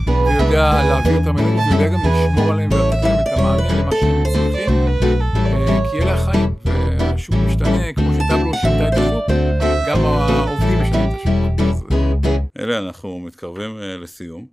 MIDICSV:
0, 0, Header, 1, 6, 480
1, 0, Start_track
1, 0, Tempo, 329128
1, 96, Time_signature, 4, 2, 24, 8
1, 18233, End_track
2, 0, Start_track
2, 0, Title_t, "Violin"
2, 0, Program_c, 0, 40
2, 383, Note_on_c, 0, 80, 103
2, 574, Note_on_c, 0, 76, 76
2, 596, Note_off_c, 0, 80, 0
2, 860, Note_on_c, 0, 80, 94
2, 882, Note_off_c, 0, 76, 0
2, 1038, Note_off_c, 0, 80, 0
2, 1047, Note_on_c, 0, 80, 103
2, 1762, Note_off_c, 0, 80, 0
2, 2301, Note_on_c, 0, 81, 109
2, 2512, Note_on_c, 0, 76, 79
2, 2534, Note_off_c, 0, 81, 0
2, 2781, Note_off_c, 0, 76, 0
2, 2790, Note_on_c, 0, 81, 104
2, 2996, Note_on_c, 0, 80, 92
2, 3018, Note_off_c, 0, 81, 0
2, 3751, Note_off_c, 0, 80, 0
2, 6623, Note_on_c, 0, 74, 92
2, 6822, Note_on_c, 0, 72, 93
2, 6843, Note_off_c, 0, 74, 0
2, 7099, Note_on_c, 0, 71, 101
2, 7121, Note_off_c, 0, 72, 0
2, 7587, Note_on_c, 0, 69, 92
2, 7609, Note_off_c, 0, 71, 0
2, 7949, Note_on_c, 0, 74, 65
2, 7971, Note_off_c, 0, 69, 0
2, 8055, Note_on_c, 0, 73, 91
2, 8077, Note_off_c, 0, 74, 0
2, 9020, Note_off_c, 0, 73, 0
2, 14013, Note_on_c, 0, 76, 104
2, 14483, Note_on_c, 0, 72, 92
2, 14505, Note_off_c, 0, 76, 0
2, 14787, Note_on_c, 0, 71, 99
2, 14808, Note_off_c, 0, 72, 0
2, 15266, Note_on_c, 0, 69, 86
2, 15288, Note_off_c, 0, 71, 0
2, 15757, Note_on_c, 0, 67, 77
2, 15779, Note_off_c, 0, 69, 0
2, 16707, Note_off_c, 0, 67, 0
2, 18233, End_track
3, 0, Start_track
3, 0, Title_t, "Steel-string acoustic guitar"
3, 0, Program_c, 1, 25
3, 3960, Note_on_c, 1, 73, 95
3, 4241, Note_off_c, 1, 73, 0
3, 4254, Note_on_c, 1, 76, 83
3, 4434, Note_off_c, 1, 76, 0
3, 4452, Note_on_c, 1, 76, 90
3, 4700, Note_off_c, 1, 76, 0
3, 4751, Note_on_c, 1, 74, 86
3, 4910, Note_off_c, 1, 74, 0
3, 4936, Note_on_c, 1, 73, 90
3, 5209, Note_off_c, 1, 73, 0
3, 5226, Note_on_c, 1, 71, 75
3, 5698, Note_off_c, 1, 71, 0
3, 5708, Note_on_c, 1, 69, 86
3, 6179, Note_off_c, 1, 69, 0
3, 6196, Note_on_c, 1, 72, 72
3, 6800, Note_off_c, 1, 72, 0
3, 11959, Note_on_c, 1, 81, 93
3, 12424, Note_off_c, 1, 81, 0
3, 12441, Note_on_c, 1, 78, 88
3, 12596, Note_off_c, 1, 78, 0
3, 12613, Note_on_c, 1, 76, 93
3, 12965, Note_off_c, 1, 76, 0
3, 13011, Note_on_c, 1, 72, 63
3, 13075, Note_off_c, 1, 72, 0
3, 13092, Note_on_c, 1, 74, 85
3, 13522, Note_off_c, 1, 74, 0
3, 13554, Note_on_c, 1, 72, 73
3, 14256, Note_off_c, 1, 72, 0
3, 18233, End_track
4, 0, Start_track
4, 0, Title_t, "Steel-string acoustic guitar"
4, 0, Program_c, 2, 25
4, 99, Note_on_c, 2, 52, 56
4, 103, Note_on_c, 2, 59, 61
4, 108, Note_on_c, 2, 62, 71
4, 109, Note_on_c, 2, 68, 69
4, 114, Note_on_c, 2, 71, 70
4, 388, Note_off_c, 2, 52, 0
4, 390, Note_off_c, 2, 59, 0
4, 392, Note_off_c, 2, 62, 0
4, 393, Note_off_c, 2, 68, 0
4, 395, Note_off_c, 2, 71, 0
4, 570, Note_on_c, 2, 52, 81
4, 570, Note_on_c, 2, 59, 87
4, 576, Note_on_c, 2, 71, 95
4, 578, Note_on_c, 2, 62, 86
4, 579, Note_on_c, 2, 68, 88
4, 728, Note_off_c, 2, 52, 0
4, 728, Note_off_c, 2, 59, 0
4, 731, Note_off_c, 2, 71, 0
4, 732, Note_off_c, 2, 62, 0
4, 733, Note_off_c, 2, 68, 0
4, 1036, Note_on_c, 2, 52, 77
4, 1042, Note_on_c, 2, 59, 63
4, 1042, Note_on_c, 2, 62, 69
4, 1046, Note_on_c, 2, 68, 77
4, 1051, Note_on_c, 2, 71, 74
4, 1336, Note_off_c, 2, 52, 0
4, 1339, Note_off_c, 2, 62, 0
4, 1340, Note_off_c, 2, 59, 0
4, 1341, Note_off_c, 2, 68, 0
4, 1344, Note_off_c, 2, 71, 0
4, 1528, Note_on_c, 2, 52, 82
4, 1530, Note_on_c, 2, 59, 85
4, 1530, Note_on_c, 2, 62, 92
4, 1538, Note_on_c, 2, 68, 93
4, 1541, Note_on_c, 2, 71, 104
4, 1687, Note_off_c, 2, 52, 0
4, 1688, Note_off_c, 2, 59, 0
4, 1688, Note_off_c, 2, 62, 0
4, 1692, Note_off_c, 2, 68, 0
4, 1694, Note_off_c, 2, 71, 0
4, 2004, Note_on_c, 2, 52, 59
4, 2008, Note_on_c, 2, 55, 65
4, 2012, Note_on_c, 2, 61, 67
4, 2013, Note_on_c, 2, 69, 76
4, 2014, Note_on_c, 2, 64, 69
4, 2300, Note_off_c, 2, 52, 0
4, 2302, Note_off_c, 2, 55, 0
4, 2304, Note_off_c, 2, 61, 0
4, 2305, Note_off_c, 2, 69, 0
4, 2306, Note_off_c, 2, 64, 0
4, 2487, Note_on_c, 2, 52, 72
4, 2494, Note_on_c, 2, 55, 89
4, 2498, Note_on_c, 2, 64, 82
4, 2500, Note_on_c, 2, 61, 89
4, 2500, Note_on_c, 2, 69, 90
4, 2647, Note_off_c, 2, 52, 0
4, 2650, Note_off_c, 2, 55, 0
4, 2652, Note_off_c, 2, 64, 0
4, 2653, Note_off_c, 2, 61, 0
4, 2653, Note_off_c, 2, 69, 0
4, 2964, Note_on_c, 2, 52, 68
4, 2966, Note_on_c, 2, 59, 69
4, 2975, Note_on_c, 2, 68, 75
4, 2976, Note_on_c, 2, 62, 67
4, 2980, Note_on_c, 2, 71, 77
4, 3261, Note_off_c, 2, 52, 0
4, 3262, Note_off_c, 2, 59, 0
4, 3266, Note_off_c, 2, 62, 0
4, 3266, Note_off_c, 2, 68, 0
4, 3268, Note_off_c, 2, 71, 0
4, 3451, Note_on_c, 2, 52, 90
4, 3455, Note_on_c, 2, 59, 82
4, 3455, Note_on_c, 2, 62, 81
4, 3461, Note_on_c, 2, 71, 97
4, 3463, Note_on_c, 2, 68, 91
4, 3609, Note_off_c, 2, 52, 0
4, 3611, Note_off_c, 2, 59, 0
4, 3611, Note_off_c, 2, 62, 0
4, 3614, Note_off_c, 2, 71, 0
4, 3615, Note_off_c, 2, 68, 0
4, 3942, Note_on_c, 2, 52, 60
4, 3944, Note_on_c, 2, 55, 56
4, 3948, Note_on_c, 2, 61, 63
4, 3949, Note_on_c, 2, 69, 59
4, 3952, Note_on_c, 2, 64, 62
4, 4230, Note_off_c, 2, 52, 0
4, 4231, Note_off_c, 2, 55, 0
4, 4233, Note_off_c, 2, 61, 0
4, 4233, Note_off_c, 2, 69, 0
4, 4235, Note_off_c, 2, 64, 0
4, 4407, Note_on_c, 2, 52, 82
4, 4410, Note_on_c, 2, 55, 76
4, 4417, Note_on_c, 2, 61, 78
4, 4419, Note_on_c, 2, 64, 76
4, 4422, Note_on_c, 2, 69, 79
4, 4567, Note_off_c, 2, 52, 0
4, 4569, Note_off_c, 2, 55, 0
4, 4572, Note_off_c, 2, 61, 0
4, 4573, Note_off_c, 2, 64, 0
4, 4575, Note_off_c, 2, 69, 0
4, 4895, Note_on_c, 2, 52, 63
4, 4900, Note_on_c, 2, 55, 66
4, 4905, Note_on_c, 2, 61, 74
4, 4905, Note_on_c, 2, 64, 68
4, 4908, Note_on_c, 2, 69, 69
4, 5187, Note_off_c, 2, 52, 0
4, 5189, Note_off_c, 2, 55, 0
4, 5192, Note_off_c, 2, 61, 0
4, 5192, Note_off_c, 2, 64, 0
4, 5193, Note_off_c, 2, 69, 0
4, 5379, Note_on_c, 2, 55, 75
4, 5381, Note_on_c, 2, 52, 81
4, 5385, Note_on_c, 2, 61, 90
4, 5394, Note_on_c, 2, 69, 82
4, 5396, Note_on_c, 2, 64, 82
4, 5534, Note_off_c, 2, 55, 0
4, 5535, Note_off_c, 2, 52, 0
4, 5537, Note_off_c, 2, 61, 0
4, 5541, Note_off_c, 2, 69, 0
4, 5542, Note_off_c, 2, 64, 0
4, 5856, Note_on_c, 2, 50, 66
4, 5860, Note_on_c, 2, 57, 62
4, 5865, Note_on_c, 2, 60, 63
4, 5866, Note_on_c, 2, 69, 75
4, 5869, Note_on_c, 2, 66, 63
4, 6148, Note_off_c, 2, 50, 0
4, 6149, Note_off_c, 2, 57, 0
4, 6152, Note_off_c, 2, 60, 0
4, 6153, Note_off_c, 2, 69, 0
4, 6154, Note_off_c, 2, 66, 0
4, 6325, Note_on_c, 2, 50, 75
4, 6333, Note_on_c, 2, 57, 71
4, 6335, Note_on_c, 2, 60, 83
4, 6336, Note_on_c, 2, 66, 71
4, 6340, Note_on_c, 2, 69, 88
4, 6487, Note_off_c, 2, 50, 0
4, 6491, Note_off_c, 2, 57, 0
4, 6492, Note_off_c, 2, 60, 0
4, 6492, Note_off_c, 2, 66, 0
4, 6495, Note_off_c, 2, 69, 0
4, 6822, Note_on_c, 2, 50, 63
4, 6827, Note_on_c, 2, 60, 66
4, 6828, Note_on_c, 2, 57, 64
4, 6828, Note_on_c, 2, 66, 67
4, 6830, Note_on_c, 2, 69, 66
4, 7111, Note_off_c, 2, 50, 0
4, 7113, Note_off_c, 2, 60, 0
4, 7114, Note_off_c, 2, 57, 0
4, 7114, Note_off_c, 2, 66, 0
4, 7115, Note_off_c, 2, 69, 0
4, 7317, Note_on_c, 2, 50, 83
4, 7317, Note_on_c, 2, 57, 73
4, 7319, Note_on_c, 2, 60, 84
4, 7325, Note_on_c, 2, 66, 88
4, 7326, Note_on_c, 2, 69, 81
4, 7463, Note_off_c, 2, 50, 0
4, 7464, Note_off_c, 2, 57, 0
4, 7464, Note_off_c, 2, 60, 0
4, 7467, Note_off_c, 2, 66, 0
4, 7468, Note_off_c, 2, 69, 0
4, 7803, Note_on_c, 2, 64, 64
4, 7804, Note_on_c, 2, 52, 60
4, 7805, Note_on_c, 2, 55, 59
4, 7805, Note_on_c, 2, 61, 58
4, 7813, Note_on_c, 2, 69, 74
4, 8082, Note_off_c, 2, 52, 0
4, 8082, Note_off_c, 2, 61, 0
4, 8082, Note_off_c, 2, 64, 0
4, 8083, Note_off_c, 2, 55, 0
4, 8087, Note_off_c, 2, 69, 0
4, 8271, Note_on_c, 2, 52, 79
4, 8279, Note_on_c, 2, 55, 80
4, 8284, Note_on_c, 2, 61, 89
4, 8286, Note_on_c, 2, 64, 77
4, 8287, Note_on_c, 2, 69, 80
4, 8420, Note_off_c, 2, 52, 0
4, 8425, Note_off_c, 2, 55, 0
4, 8427, Note_off_c, 2, 61, 0
4, 8428, Note_off_c, 2, 64, 0
4, 8429, Note_off_c, 2, 69, 0
4, 8760, Note_on_c, 2, 52, 70
4, 8763, Note_on_c, 2, 55, 73
4, 8770, Note_on_c, 2, 64, 74
4, 8772, Note_on_c, 2, 61, 70
4, 8779, Note_on_c, 2, 69, 73
4, 9040, Note_off_c, 2, 52, 0
4, 9042, Note_off_c, 2, 55, 0
4, 9045, Note_off_c, 2, 64, 0
4, 9046, Note_off_c, 2, 61, 0
4, 9050, Note_off_c, 2, 69, 0
4, 9243, Note_on_c, 2, 52, 81
4, 9244, Note_on_c, 2, 55, 77
4, 9246, Note_on_c, 2, 61, 89
4, 9246, Note_on_c, 2, 64, 92
4, 9252, Note_on_c, 2, 69, 94
4, 9386, Note_off_c, 2, 52, 0
4, 9387, Note_off_c, 2, 55, 0
4, 9388, Note_off_c, 2, 61, 0
4, 9388, Note_off_c, 2, 64, 0
4, 9391, Note_off_c, 2, 69, 0
4, 9710, Note_on_c, 2, 52, 60
4, 9721, Note_on_c, 2, 55, 59
4, 9723, Note_on_c, 2, 62, 56
4, 9727, Note_on_c, 2, 64, 65
4, 9729, Note_on_c, 2, 71, 72
4, 9995, Note_off_c, 2, 52, 0
4, 10000, Note_off_c, 2, 55, 0
4, 10001, Note_off_c, 2, 62, 0
4, 10004, Note_off_c, 2, 64, 0
4, 10004, Note_off_c, 2, 71, 0
4, 10194, Note_on_c, 2, 52, 71
4, 10197, Note_on_c, 2, 62, 77
4, 10200, Note_on_c, 2, 55, 88
4, 10202, Note_on_c, 2, 71, 79
4, 10205, Note_on_c, 2, 64, 83
4, 10342, Note_off_c, 2, 52, 0
4, 10343, Note_off_c, 2, 62, 0
4, 10345, Note_off_c, 2, 55, 0
4, 10346, Note_off_c, 2, 71, 0
4, 10347, Note_off_c, 2, 64, 0
4, 10667, Note_on_c, 2, 52, 67
4, 10667, Note_on_c, 2, 61, 68
4, 10669, Note_on_c, 2, 55, 71
4, 10675, Note_on_c, 2, 69, 72
4, 10676, Note_on_c, 2, 64, 74
4, 10953, Note_off_c, 2, 52, 0
4, 10953, Note_off_c, 2, 61, 0
4, 10954, Note_off_c, 2, 55, 0
4, 10957, Note_off_c, 2, 69, 0
4, 10958, Note_off_c, 2, 64, 0
4, 11146, Note_on_c, 2, 52, 80
4, 11154, Note_on_c, 2, 55, 77
4, 11156, Note_on_c, 2, 61, 80
4, 11156, Note_on_c, 2, 64, 86
4, 11159, Note_on_c, 2, 69, 100
4, 11297, Note_off_c, 2, 52, 0
4, 11301, Note_off_c, 2, 55, 0
4, 11302, Note_off_c, 2, 64, 0
4, 11303, Note_off_c, 2, 61, 0
4, 11304, Note_off_c, 2, 69, 0
4, 11627, Note_on_c, 2, 50, 57
4, 11634, Note_on_c, 2, 57, 64
4, 11634, Note_on_c, 2, 60, 67
4, 11641, Note_on_c, 2, 66, 62
4, 11643, Note_on_c, 2, 69, 67
4, 11913, Note_off_c, 2, 50, 0
4, 11916, Note_off_c, 2, 60, 0
4, 11917, Note_off_c, 2, 57, 0
4, 11920, Note_off_c, 2, 66, 0
4, 11921, Note_off_c, 2, 69, 0
4, 12100, Note_on_c, 2, 50, 80
4, 12109, Note_on_c, 2, 57, 73
4, 12111, Note_on_c, 2, 60, 83
4, 12111, Note_on_c, 2, 66, 86
4, 12115, Note_on_c, 2, 69, 84
4, 12254, Note_off_c, 2, 50, 0
4, 12258, Note_off_c, 2, 57, 0
4, 12260, Note_off_c, 2, 60, 0
4, 12260, Note_off_c, 2, 66, 0
4, 12262, Note_off_c, 2, 69, 0
4, 12590, Note_on_c, 2, 50, 61
4, 12594, Note_on_c, 2, 57, 62
4, 12594, Note_on_c, 2, 60, 73
4, 12596, Note_on_c, 2, 66, 71
4, 12605, Note_on_c, 2, 69, 71
4, 12874, Note_off_c, 2, 50, 0
4, 12876, Note_off_c, 2, 57, 0
4, 12876, Note_off_c, 2, 60, 0
4, 12877, Note_off_c, 2, 66, 0
4, 12881, Note_off_c, 2, 69, 0
4, 13069, Note_on_c, 2, 50, 85
4, 13073, Note_on_c, 2, 60, 79
4, 13076, Note_on_c, 2, 57, 81
4, 13077, Note_on_c, 2, 66, 88
4, 13081, Note_on_c, 2, 69, 91
4, 13218, Note_off_c, 2, 50, 0
4, 13220, Note_off_c, 2, 60, 0
4, 13222, Note_off_c, 2, 57, 0
4, 13222, Note_off_c, 2, 66, 0
4, 13224, Note_off_c, 2, 69, 0
4, 13552, Note_on_c, 2, 60, 64
4, 13554, Note_on_c, 2, 50, 59
4, 13554, Note_on_c, 2, 57, 58
4, 13559, Note_on_c, 2, 66, 69
4, 13564, Note_on_c, 2, 69, 66
4, 13835, Note_off_c, 2, 60, 0
4, 13836, Note_off_c, 2, 50, 0
4, 13836, Note_off_c, 2, 57, 0
4, 13838, Note_off_c, 2, 66, 0
4, 13840, Note_off_c, 2, 69, 0
4, 14026, Note_on_c, 2, 50, 74
4, 14032, Note_on_c, 2, 57, 86
4, 14035, Note_on_c, 2, 60, 78
4, 14037, Note_on_c, 2, 66, 77
4, 14041, Note_on_c, 2, 69, 82
4, 14176, Note_off_c, 2, 50, 0
4, 14179, Note_off_c, 2, 57, 0
4, 14181, Note_off_c, 2, 60, 0
4, 14182, Note_off_c, 2, 66, 0
4, 14184, Note_off_c, 2, 69, 0
4, 14506, Note_on_c, 2, 50, 62
4, 14514, Note_on_c, 2, 57, 64
4, 14514, Note_on_c, 2, 60, 73
4, 14521, Note_on_c, 2, 66, 72
4, 14522, Note_on_c, 2, 69, 75
4, 14791, Note_off_c, 2, 50, 0
4, 14795, Note_off_c, 2, 57, 0
4, 14795, Note_off_c, 2, 60, 0
4, 14799, Note_off_c, 2, 66, 0
4, 14799, Note_off_c, 2, 69, 0
4, 14986, Note_on_c, 2, 50, 82
4, 14987, Note_on_c, 2, 60, 89
4, 14991, Note_on_c, 2, 57, 92
4, 14994, Note_on_c, 2, 66, 90
4, 14995, Note_on_c, 2, 69, 89
4, 15136, Note_off_c, 2, 50, 0
4, 15136, Note_off_c, 2, 60, 0
4, 15138, Note_off_c, 2, 57, 0
4, 15140, Note_off_c, 2, 66, 0
4, 15140, Note_off_c, 2, 69, 0
4, 15464, Note_on_c, 2, 52, 59
4, 15467, Note_on_c, 2, 55, 65
4, 15469, Note_on_c, 2, 61, 65
4, 15474, Note_on_c, 2, 64, 65
4, 15482, Note_on_c, 2, 69, 71
4, 15749, Note_off_c, 2, 52, 0
4, 15751, Note_off_c, 2, 55, 0
4, 15752, Note_off_c, 2, 61, 0
4, 15754, Note_off_c, 2, 64, 0
4, 15758, Note_off_c, 2, 69, 0
4, 15947, Note_on_c, 2, 55, 78
4, 15950, Note_on_c, 2, 52, 87
4, 15952, Note_on_c, 2, 61, 78
4, 15953, Note_on_c, 2, 64, 88
4, 15957, Note_on_c, 2, 69, 81
4, 16096, Note_off_c, 2, 55, 0
4, 16097, Note_off_c, 2, 52, 0
4, 16098, Note_off_c, 2, 61, 0
4, 16099, Note_off_c, 2, 64, 0
4, 16101, Note_off_c, 2, 69, 0
4, 16424, Note_on_c, 2, 52, 64
4, 16428, Note_on_c, 2, 55, 63
4, 16434, Note_on_c, 2, 61, 68
4, 16434, Note_on_c, 2, 64, 69
4, 16439, Note_on_c, 2, 69, 63
4, 16709, Note_off_c, 2, 52, 0
4, 16711, Note_off_c, 2, 55, 0
4, 16714, Note_off_c, 2, 61, 0
4, 16714, Note_off_c, 2, 64, 0
4, 16716, Note_off_c, 2, 69, 0
4, 16906, Note_on_c, 2, 52, 79
4, 16907, Note_on_c, 2, 55, 80
4, 16908, Note_on_c, 2, 61, 74
4, 16917, Note_on_c, 2, 64, 92
4, 16917, Note_on_c, 2, 69, 83
4, 17055, Note_off_c, 2, 52, 0
4, 17055, Note_off_c, 2, 55, 0
4, 17056, Note_off_c, 2, 61, 0
4, 17060, Note_off_c, 2, 64, 0
4, 17060, Note_off_c, 2, 69, 0
4, 17378, Note_on_c, 2, 49, 60
4, 17384, Note_on_c, 2, 56, 63
4, 17389, Note_on_c, 2, 64, 66
4, 17391, Note_on_c, 2, 59, 69
4, 17391, Note_on_c, 2, 68, 68
4, 17665, Note_off_c, 2, 49, 0
4, 17668, Note_off_c, 2, 56, 0
4, 17671, Note_off_c, 2, 64, 0
4, 17672, Note_off_c, 2, 59, 0
4, 17672, Note_off_c, 2, 68, 0
4, 17858, Note_on_c, 2, 49, 77
4, 17861, Note_on_c, 2, 56, 72
4, 17862, Note_on_c, 2, 59, 79
4, 17866, Note_on_c, 2, 64, 88
4, 17870, Note_on_c, 2, 68, 89
4, 18010, Note_off_c, 2, 49, 0
4, 18011, Note_off_c, 2, 56, 0
4, 18012, Note_off_c, 2, 59, 0
4, 18014, Note_off_c, 2, 64, 0
4, 18016, Note_off_c, 2, 68, 0
4, 18233, End_track
5, 0, Start_track
5, 0, Title_t, "Steel-string acoustic guitar"
5, 0, Program_c, 3, 25
5, 9712, Note_on_c, 3, 59, 67
5, 9721, Note_on_c, 3, 67, 76
5, 9996, Note_off_c, 3, 59, 0
5, 10001, Note_off_c, 3, 67, 0
5, 10211, Note_on_c, 3, 59, 91
5, 10212, Note_on_c, 3, 67, 83
5, 10350, Note_off_c, 3, 59, 0
5, 10351, Note_off_c, 3, 67, 0
5, 17363, Note_on_c, 3, 52, 72
5, 17365, Note_on_c, 3, 61, 81
5, 17658, Note_off_c, 3, 52, 0
5, 17659, Note_off_c, 3, 61, 0
5, 17849, Note_on_c, 3, 52, 86
5, 17854, Note_on_c, 3, 61, 95
5, 18006, Note_off_c, 3, 52, 0
5, 18008, Note_off_c, 3, 61, 0
5, 18233, End_track
6, 0, Start_track
6, 0, Title_t, "Fingered electric bass"
6, 0, Program_c, 4, 33
6, 94, Note_on_c, 4, 35, 85
6, 560, Note_off_c, 4, 35, 0
6, 570, Note_on_c, 4, 37, 94
6, 1035, Note_off_c, 4, 37, 0
6, 1044, Note_on_c, 4, 38, 83
6, 1515, Note_off_c, 4, 38, 0
6, 1523, Note_on_c, 4, 40, 90
6, 1990, Note_off_c, 4, 40, 0
6, 1999, Note_on_c, 4, 45, 76
6, 2473, Note_off_c, 4, 45, 0
6, 2483, Note_on_c, 4, 42, 103
6, 2955, Note_off_c, 4, 42, 0
6, 2966, Note_on_c, 4, 40, 87
6, 3437, Note_off_c, 4, 40, 0
6, 3452, Note_on_c, 4, 44, 91
6, 3916, Note_off_c, 4, 44, 0
6, 3925, Note_on_c, 4, 33, 78
6, 4698, Note_off_c, 4, 33, 0
6, 4899, Note_on_c, 4, 28, 83
6, 5667, Note_off_c, 4, 28, 0
6, 5858, Note_on_c, 4, 38, 81
6, 6627, Note_off_c, 4, 38, 0
6, 6817, Note_on_c, 4, 36, 78
6, 7226, Note_off_c, 4, 36, 0
6, 7293, Note_on_c, 4, 35, 76
6, 7704, Note_off_c, 4, 35, 0
6, 7774, Note_on_c, 4, 33, 83
6, 8544, Note_off_c, 4, 33, 0
6, 8731, Note_on_c, 4, 28, 81
6, 9502, Note_off_c, 4, 28, 0
6, 9698, Note_on_c, 4, 28, 84
6, 10466, Note_off_c, 4, 28, 0
6, 10656, Note_on_c, 4, 33, 86
6, 11425, Note_off_c, 4, 33, 0
6, 11620, Note_on_c, 4, 38, 77
6, 12387, Note_off_c, 4, 38, 0
6, 12584, Note_on_c, 4, 33, 84
6, 13349, Note_off_c, 4, 33, 0
6, 13532, Note_on_c, 4, 38, 80
6, 14301, Note_off_c, 4, 38, 0
6, 14499, Note_on_c, 4, 33, 81
6, 15265, Note_off_c, 4, 33, 0
6, 15437, Note_on_c, 4, 33, 83
6, 16211, Note_off_c, 4, 33, 0
6, 16406, Note_on_c, 4, 28, 84
6, 17176, Note_off_c, 4, 28, 0
6, 17355, Note_on_c, 4, 37, 83
6, 18129, Note_off_c, 4, 37, 0
6, 18233, End_track
0, 0, End_of_file